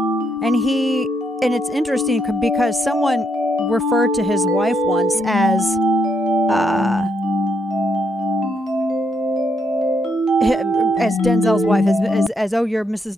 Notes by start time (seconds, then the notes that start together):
Already playing: A3 E4 G5 D6
0.20 D4
0.45 C#6
0.71 A4
0.97 C#6
1.21 F#5
1.45 C#6
1.70 A4
1.94 D4
2.18 F#5
2.42 D5
2.66 F#5
2.88 E5
3.11 F#5
3.34 D5
3.58 D4
3.80 A5
4.03 A4
4.25 A5
4.48 B4
4.70 A5
4.92 A4
5.14 A3
5.35 G5
5.59 E4
5.81 G5
6.04 D5
6.26 G5
6.49 E4
6.74 G3
6.98 G5
7.23 D4
7.47 G5
7.71 E5
7.95 G5
8.19 D4
8.43 C4
8.67 E5
8.90 C5
9.13 E5
9.36 D5
9.58 E5
9.81 C5
10.05 E4
10.27 G5
10.50 G4
10.74 G5
10.97 F#3
11.20 E4
11.43 E4 A4
11.64 G3
11.87 E5
12.09 D4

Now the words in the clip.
And he, and it's interesting because someone referred to his wife once as uh, as Denzel's wife, as, as, as, oh, you're Mrs.